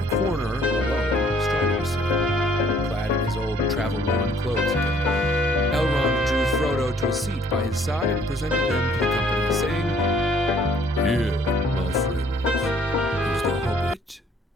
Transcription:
Already playing: tonewheel organ D#4 G#4 C5 F5
0.11 fingered electric bass G1, grand piano G#3 C4 D#4 F4 C5
0.29 fingered electric bass G#1
0.62 grand piano G#3 C4 D#4 F4 G#4, saxophone section C5
0.71 grand piano G#3 C4 D#4 F4 C5
0.79 fingered electric bass C2, saxophone section D#4 A#4
1.11 grand piano G#3 C4 D#4 F4 C5, saxophone section C4 D#4 G#4
1.30 fingered electric bass G1
1.61 fingered electric bass F#1, grand piano G#3 C4 D#4 F4 G#4
1.78 fingered electric bass F1, saxophone section G#3 C4 F4, tonewheel organ F4 F5 G#5
2.10 fingered electric bass G#1, grand piano G#3 C4 C#4 F4 C5
2.28 fingered electric bass G1
2.59 grand piano G#3 C4 C#4 F4 C5
2.68 grand piano G#3 C4 C#4 F4 C5
2.78 fingered electric bass G#1
3.09 grand piano G#3 C4 C#4 F4 C#5
3.27 fingered electric bass A1, grand piano A#5
3.59 fingered electric bass G#1, grand piano G#3 C4 C#4 F4 G#4
3.75 fingered electric bass G1, grand piano G2, tonewheel organ B4 D5 G5
4.07 fingered electric bass F1, grand piano G3 B3 D4 F4 B4
4.24 fingered electric bass G1
4.55 grand piano G3 B3 D4 F4 B4, saxophone section C5
4.65 grand piano G3 B3 D4 F4 B4
4.72 fingered electric bass D2, saxophone section D4 F4 B4
5.03 grand piano G3 B3 D4 F4 A4, saxophone section D4 F4 B4
5.23 fingered electric bass D2
5.55 fingered electric bass C#2, grand piano G3 B3 D4 F4 D5
5.69 fingered electric bass C2, saxophone section E4 G4 C5
5.73 grand piano C3, tonewheel organ E4 A#4 C5
6.04 fingered electric bass A#1, grand piano A#3 C4 E4 G4 C5
6.22 fingered electric bass C2
6.53 grand piano A#3 C4 E4 G4 C5
6.62 grand piano A#3 C4 E4 G4 C5
6.71 fingered electric bass G1
7.02 grand piano A#3 C4 E4 G4 C5
7.22 fingered electric bass G1
7.51 fingered electric bass F#1, grand piano A#3 C4 E4 G4 C5
7.71 fingered electric bass F1, tonewheel organ F4 C5 D#5 G#5
8.02 fingered electric bass G1, grand piano G#3 C4 D#4 F4 C5
8.20 fingered electric bass G#1
8.51 grand piano G#3 C4 D#4 F4 C5, saxophone section C5
8.60 grand piano G#3 C4 D#4 F4 C5
8.69 fingered electric bass F1, saxophone section D#4 A#4
9.00 fingered electric bass G1, grand piano G#3 C4 D#4 F4 C5, saxophone section C4 D#4 G#4
9.19 fingered electric bass A1
9.49 fingered electric bass G#1, grand piano G#3 C4 D#4 F4 G4
9.67 fingered electric bass G1, grand piano G2, saxophone section B3 D4 F4, tonewheel organ B4 D5 G5
9.98 fingered electric bass F1, grand piano G3 B3 D4 F4 B4
10.17 fingered electric bass G1
10.48 grand piano G3 B3 D4 F4 G4
10.56 grand piano G3 B3 D4 F4 A4
10.65 fingered electric bass D2
10.96 grand piano G3 B3 D4 F4 D5
11.15 fingered electric bass D2
11.46 fingered electric bass C#2, grand piano G3 B3 D4 F4 B4
11.64 fingered electric bass C2, grand piano C3, tonewheel organ E4 A#4 C5
11.94 fingered electric bass A#1, grand piano A#3 C4 E4 G4 C5
12.13 fingered electric bass C2
12.44 grand piano A#3 C4 E4 G4 A#4, saxophone section C5
12.54 grand piano A#3 C4 E4 G4 A#4
12.62 fingered electric bass G1, saxophone section E4 G4 A#4
12.93 grand piano A#3 C4 E4 G4 A#4, saxophone section A#4
13.12 fingered electric bass G1, saxophone section G#4
13.44 fingered electric bass F#1, grand piano A#3 C4 E4 G4 A#4, saxophone section G4
13.62 fingered electric bass F1, saxophone section G#3 C4 F4, tonewheel organ F4 C5 D#5 G#5

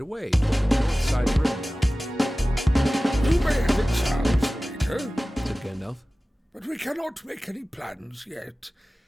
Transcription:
0.33 detuned saw bass G#1, kick, closed hi-hat
0.42 snare
0.52 snare, closed hi-hat
0.71 snare, closed hi-hat
0.80 snare
0.88 detuned saw bass D#1, ambient pad B3 C#4 F#4 G#4 A#4, open hi-hat
1.07 detuned saw bass G#1, closed hi-hat
1.26 detuned saw bass D#1, snare, closed hi-hat
1.36 kick
1.45 snare, closed hi-hat
1.63 closed hi-hat
1.82 kick, closed hi-hat
2.00 closed hi-hat
2.20 snare, closed hi-hat
2.38 detuned saw bass D#1, ambient pad B3 C#4 F#4 G#4 A#4, closed hi-hat
2.57 closed hi-hat
2.67 kick
2.75 detuned saw bass C#2, snare, closed hi-hat
2.85 snare, closed hi-hat
2.94 snare, closed hi-hat
3.04 snare
3.13 detuned saw bass G#1, closed hi-hat
3.23 snare
3.31 detuned saw bass D#1, kick, closed hi-hat
3.40 snare
3.50 snare, closed hi-hat
3.69 snare, closed hi-hat
3.78 snare
3.87 detuned saw bass A#1, ambient pad F#3 G#3 C#4 D#4 F4, open hi-hat
4.05 detuned saw bass D#1, closed hi-hat
4.25 detuned saw bass A#1, snare, closed hi-hat
4.34 kick
4.43 snare, closed hi-hat
4.62 closed hi-hat
4.80 kick, closed hi-hat
4.99 closed hi-hat
5.18 snare, closed hi-hat
5.36 detuned saw bass A#1, ambient pad F#3 G#3 C#4 D#4 F4, snare, closed hi-hat
5.45 snare, closed hi-hat
5.55 snare, closed hi-hat
5.65 snare, closed hi-hat
5.73 detuned saw bass G#1, snare, closed hi-hat
5.78 snare, closed hi-hat
5.83 snare, closed hi-hat
5.87 snare, closed hi-hat
5.92 detuned saw bass F#1, snare, closed hi-hat
6.11 detuned saw bass D#1, closed hi-hat
6.21 closed hi-hat

